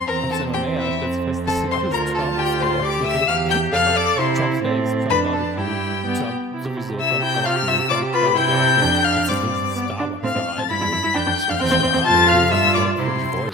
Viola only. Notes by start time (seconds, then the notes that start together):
0.09 C4
0.54 C4
1.01 C4
1.47 C4
1.92 F4
2.83 G4
3.28 G4
3.73 A4
4.18 E4
4.63 C4
5.10 D4
5.57 E4
6.06 B3
6.53 E4
6.65 G4
6.77 E4
6.89 G4
7.00 E4
7.11 G4
7.22 E4
7.34 G4
7.46 F4
7.56 G4
7.68 F4
7.79 G4
7.91 F4
8.02 G4
8.13 F4
8.25 G4
8.36 E4
8.82 D4
9.28 C4
9.75 B3
9.99 D4
10.23 C4
10.35 C4
10.58 C4
10.70 E4
10.81 E4
10.92 E4
11.03 E4
11.15 D4
11.26 D4
11.48 D4
11.60 C4
11.71 C4
11.82 C4
11.93 C4
12.05 F4
12.51 F4
12.98 E4